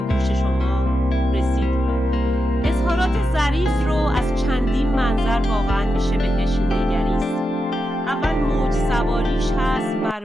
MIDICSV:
0, 0, Header, 1, 5, 480
1, 0, Start_track
1, 0, Tempo, 1016949
1, 47, Time_signature, 4, 2, 24, 8
1, 4771, End_track
2, 0, Start_track
2, 0, Title_t, "Ambient pad"
2, 0, Program_c, 0, 92
2, 0, Note_on_c, 0, 70, 80
2, 0, Note_on_c, 0, 72, 73
2, 0, Note_on_c, 0, 79, 74
2, 0, Note_on_c, 0, 84, 85
2, 748, Note_off_c, 0, 84, 0
2, 768, Note_on_c, 0, 82, 89
2, 1469, Note_off_c, 0, 79, 0
2, 1480, Note_off_c, 0, 82, 0
2, 1488, Note_on_c, 0, 80, 71
2, 1488, Note_on_c, 0, 84, 82
2, 1948, Note_off_c, 0, 70, 0
2, 1949, Note_off_c, 0, 72, 0
2, 1963, Note_off_c, 0, 80, 0
2, 1963, Note_off_c, 0, 84, 0
2, 1966, Note_on_c, 0, 77, 69
2, 1966, Note_on_c, 0, 79, 74
2, 1966, Note_on_c, 0, 81, 80
2, 1966, Note_on_c, 0, 86, 86
2, 2917, Note_off_c, 0, 86, 0
2, 2926, Note_on_c, 0, 84, 86
2, 3877, Note_off_c, 0, 84, 0
2, 3887, Note_on_c, 0, 86, 85
2, 4771, Note_off_c, 0, 77, 0
2, 4771, Note_off_c, 0, 79, 0
2, 4771, Note_off_c, 0, 81, 0
2, 4771, Note_off_c, 0, 86, 0
2, 4771, End_track
3, 0, Start_track
3, 0, Title_t, "Clean electric guitar"
3, 0, Program_c, 1, 27
3, 0, Note_on_c, 1, 55, 57
3, 0, Note_on_c, 1, 60, 62
3, 47, Note_on_c, 1, 48, 85
3, 50, Note_on_c, 1, 64, 72
3, 285, Note_off_c, 1, 55, 0
3, 287, Note_on_c, 1, 55, 57
3, 525, Note_off_c, 1, 64, 0
3, 527, Note_on_c, 1, 64, 65
3, 761, Note_off_c, 1, 55, 0
3, 766, Note_on_c, 1, 55, 62
3, 1004, Note_off_c, 1, 60, 0
3, 1006, Note_on_c, 1, 58, 67
3, 1244, Note_off_c, 1, 64, 0
3, 1246, Note_on_c, 1, 62, 65
3, 1366, Note_off_c, 1, 62, 0
3, 1366, Note_on_c, 1, 64, 61
3, 1480, Note_off_c, 1, 48, 0
3, 1486, Note_on_c, 1, 48, 77
3, 1534, Note_off_c, 1, 58, 0
3, 1535, Note_off_c, 1, 55, 0
3, 1535, Note_off_c, 1, 64, 0
3, 1726, Note_on_c, 1, 68, 71
3, 1966, Note_on_c, 1, 53, 86
3, 1967, Note_off_c, 1, 68, 0
3, 1969, Note_on_c, 1, 67, 70
3, 2014, Note_off_c, 1, 48, 0
3, 2205, Note_on_c, 1, 57, 60
3, 2443, Note_off_c, 1, 67, 0
3, 2445, Note_on_c, 1, 65, 67
3, 2566, Note_off_c, 1, 65, 0
3, 2566, Note_on_c, 1, 67, 56
3, 2684, Note_off_c, 1, 57, 0
3, 2686, Note_on_c, 1, 57, 60
3, 2926, Note_on_c, 1, 62, 65
3, 3161, Note_off_c, 1, 67, 0
3, 3167, Note_on_c, 1, 67, 64
3, 3404, Note_off_c, 1, 62, 0
3, 3406, Note_on_c, 1, 62, 61
3, 3645, Note_off_c, 1, 67, 0
3, 3646, Note_on_c, 1, 67, 65
3, 3885, Note_off_c, 1, 53, 0
3, 3887, Note_on_c, 1, 51, 82
3, 3888, Note_off_c, 1, 67, 0
3, 3890, Note_on_c, 1, 67, 76
3, 4125, Note_off_c, 1, 57, 0
3, 4127, Note_on_c, 1, 57, 59
3, 4364, Note_off_c, 1, 67, 0
3, 4366, Note_on_c, 1, 67, 70
3, 4605, Note_off_c, 1, 57, 0
3, 4607, Note_on_c, 1, 57, 62
3, 4771, Note_off_c, 1, 51, 0
3, 4771, Note_off_c, 1, 57, 0
3, 4771, Note_off_c, 1, 62, 0
3, 4771, Note_off_c, 1, 67, 0
3, 4771, End_track
4, 0, Start_track
4, 0, Title_t, "Tine electric piano"
4, 0, Program_c, 2, 4
4, 0, Control_c, 2, 64, 127
4, 0, Note_on_c, 2, 55, 91
4, 0, Note_on_c, 2, 58, 83
4, 0, Note_on_c, 2, 60, 83
4, 0, Note_on_c, 2, 64, 87
4, 0, Note_on_c, 2, 70, 107
4, 285, Note_off_c, 2, 55, 0
4, 286, Note_off_c, 2, 58, 0
4, 287, Note_off_c, 2, 60, 0
4, 288, Note_off_c, 2, 64, 0
4, 289, Note_off_c, 2, 70, 0
4, 403, Note_on_c, 2, 55, 79
4, 405, Note_on_c, 2, 58, 72
4, 407, Note_on_c, 2, 60, 70
4, 409, Note_on_c, 2, 64, 68
4, 411, Note_on_c, 2, 67, 84
4, 708, Note_off_c, 2, 55, 0
4, 709, Note_off_c, 2, 58, 0
4, 710, Note_off_c, 2, 60, 0
4, 711, Note_off_c, 2, 64, 0
4, 712, Note_off_c, 2, 67, 0
4, 885, Note_on_c, 2, 55, 79
4, 886, Note_on_c, 2, 58, 72
4, 889, Note_on_c, 2, 60, 68
4, 890, Note_on_c, 2, 64, 73
4, 892, Note_on_c, 2, 70, 85
4, 1113, Note_off_c, 2, 55, 0
4, 1114, Note_off_c, 2, 58, 0
4, 1115, Note_off_c, 2, 60, 0
4, 1116, Note_off_c, 2, 64, 0
4, 1117, Note_off_c, 2, 70, 0
4, 1245, Note_on_c, 2, 55, 77
4, 1247, Note_on_c, 2, 58, 70
4, 1249, Note_on_c, 2, 60, 73
4, 1250, Note_on_c, 2, 64, 71
4, 1253, Note_on_c, 2, 70, 85
4, 1486, Note_off_c, 2, 55, 0
4, 1487, Note_off_c, 2, 58, 0
4, 1488, Note_off_c, 2, 60, 0
4, 1489, Note_off_c, 2, 64, 0
4, 1490, Note_off_c, 2, 70, 0
4, 1492, Control_c, 2, 64, 0
4, 1570, Control_c, 2, 64, 127
4, 1724, Note_on_c, 2, 52, 91
4, 1727, Note_on_c, 2, 58, 79
4, 1729, Note_on_c, 2, 60, 81
4, 1731, Note_on_c, 2, 63, 82
4, 1732, Note_on_c, 2, 68, 98
4, 1877, Note_off_c, 2, 52, 0
4, 1878, Note_off_c, 2, 58, 0
4, 1879, Note_off_c, 2, 60, 0
4, 1880, Note_off_c, 2, 63, 0
4, 1881, Note_off_c, 2, 68, 0
4, 1964, Note_on_c, 2, 53, 108
4, 1966, Note_on_c, 2, 57, 102
4, 1967, Note_on_c, 2, 60, 97
4, 1970, Note_on_c, 2, 62, 96
4, 1972, Note_on_c, 2, 67, 118
4, 1973, Control_c, 2, 64, 0
4, 2055, Control_c, 2, 64, 127
4, 2193, Note_off_c, 2, 53, 0
4, 2194, Note_off_c, 2, 57, 0
4, 2195, Note_off_c, 2, 60, 0
4, 2196, Note_off_c, 2, 62, 0
4, 2197, Note_off_c, 2, 67, 0
4, 2324, Note_on_c, 2, 53, 82
4, 2326, Note_on_c, 2, 57, 73
4, 2328, Note_on_c, 2, 60, 76
4, 2330, Note_on_c, 2, 62, 70
4, 2332, Note_on_c, 2, 67, 83
4, 2629, Note_off_c, 2, 53, 0
4, 2630, Note_off_c, 2, 57, 0
4, 2631, Note_off_c, 2, 60, 0
4, 2632, Note_off_c, 2, 62, 0
4, 2633, Note_off_c, 2, 67, 0
4, 2804, Note_on_c, 2, 53, 75
4, 2806, Note_on_c, 2, 57, 70
4, 2808, Note_on_c, 2, 60, 73
4, 2810, Note_on_c, 2, 62, 69
4, 2812, Note_on_c, 2, 69, 86
4, 3033, Note_off_c, 2, 53, 0
4, 3034, Note_off_c, 2, 57, 0
4, 3035, Note_off_c, 2, 60, 0
4, 3036, Note_off_c, 2, 62, 0
4, 3037, Note_off_c, 2, 69, 0
4, 3164, Note_on_c, 2, 53, 84
4, 3166, Note_on_c, 2, 57, 78
4, 3168, Note_on_c, 2, 60, 78
4, 3169, Note_on_c, 2, 62, 77
4, 3172, Note_on_c, 2, 69, 93
4, 3620, Note_off_c, 2, 53, 0
4, 3622, Note_off_c, 2, 57, 0
4, 3622, Note_off_c, 2, 60, 0
4, 3623, Note_off_c, 2, 62, 0
4, 3624, Note_off_c, 2, 69, 0
4, 3884, Note_on_c, 2, 53, 108
4, 3885, Note_on_c, 2, 57, 99
4, 3888, Note_on_c, 2, 62, 98
4, 3890, Note_on_c, 2, 63, 98
4, 3891, Note_on_c, 2, 67, 124
4, 3893, Control_c, 2, 64, 0
4, 3975, Control_c, 2, 64, 127
4, 4113, Note_off_c, 2, 53, 0
4, 4114, Note_off_c, 2, 57, 0
4, 4115, Note_off_c, 2, 62, 0
4, 4116, Note_off_c, 2, 63, 0
4, 4116, Note_off_c, 2, 67, 0
4, 4243, Note_on_c, 2, 53, 86
4, 4246, Note_on_c, 2, 57, 72
4, 4248, Note_on_c, 2, 62, 75
4, 4249, Note_on_c, 2, 63, 78
4, 4251, Note_on_c, 2, 65, 88
4, 4548, Note_off_c, 2, 53, 0
4, 4549, Note_off_c, 2, 57, 0
4, 4551, Note_off_c, 2, 62, 0
4, 4551, Note_off_c, 2, 63, 0
4, 4552, Note_off_c, 2, 65, 0
4, 4724, Note_on_c, 2, 53, 75
4, 4726, Note_on_c, 2, 57, 76
4, 4728, Note_on_c, 2, 62, 77
4, 4730, Note_on_c, 2, 63, 75
4, 4732, Note_on_c, 2, 67, 90
4, 4771, Note_off_c, 2, 53, 0
4, 4771, Note_off_c, 2, 57, 0
4, 4771, Note_off_c, 2, 62, 0
4, 4771, Note_off_c, 2, 63, 0
4, 4771, Note_off_c, 2, 67, 0
4, 4771, End_track
5, 0, Start_track
5, 0, Title_t, "808-style bass"
5, 0, Program_c, 3, 38
5, 48, Note_on_c, 3, 36, 108
5, 1229, Note_off_c, 3, 36, 0
5, 1248, Note_on_c, 3, 34, 99
5, 1949, Note_off_c, 3, 34, 0
5, 1967, Note_on_c, 3, 29, 111
5, 2668, Note_off_c, 3, 29, 0
5, 2688, Note_on_c, 3, 29, 104
5, 3169, Note_on_c, 3, 27, 96
5, 3176, Note_off_c, 3, 29, 0
5, 3396, Note_off_c, 3, 27, 0
5, 3888, Note_on_c, 3, 27, 104
5, 4589, Note_off_c, 3, 27, 0
5, 4771, End_track
0, 0, End_of_file